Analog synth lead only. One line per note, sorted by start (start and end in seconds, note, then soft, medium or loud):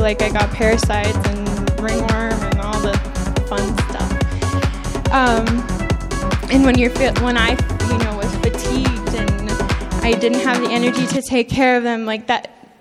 0.00 0.25 B4 loud
0.41 0.61 B4 medium
0.72 0.92 C#5 medium
1.04 1.24 B4 medium
1.67 1.94 C#5 loud
2.10 2.30 C#5 medium
2.41 2.61 E5 loud
2.73 2.93 C#5 loud
3.36 3.63 B4 loud
3.79 3.99 B4 medium
4.10 4.30 C#5 loud
4.42 4.62 C#5 loud
5.05 5.32 C#5 loud
5.48 5.68 C#5 medium
5.79 5.99 E5 medium
6.11 6.31 C#5 medium
6.74 7.01 B4 loud
7.17 7.37 B4 medium
7.48 7.68 C#5 medium
7.80 8.00 B4 loud
8.43 8.70 B4 loud
8.86 9.06 B4 loud
9.17 9.38 C#5 loud
9.49 9.69 B4 loud
10.12 10.39 C#5 loud
10.55 10.75 C#5 medium
10.86 11.06 C#5 loud